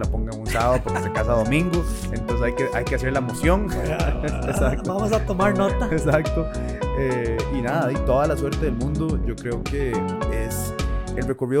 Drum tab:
HH |x-xxx-xxx-xxx-xx|x-xxx-xxx-xxx-xx|x-xxx-xxx-xxx-xx|x-xxx-xxx-xxx-xx|
SD |----o-------o---|----o-------o---|----o-------o---|----o-------o---|
BD |o---o---o---o---|o---o---o---o---|o---o---o---o---|o---o---o---o---|

HH |x-xxx-xxx-xxx-xx|
SD |----o-------o---|
BD |o---o---o---o---|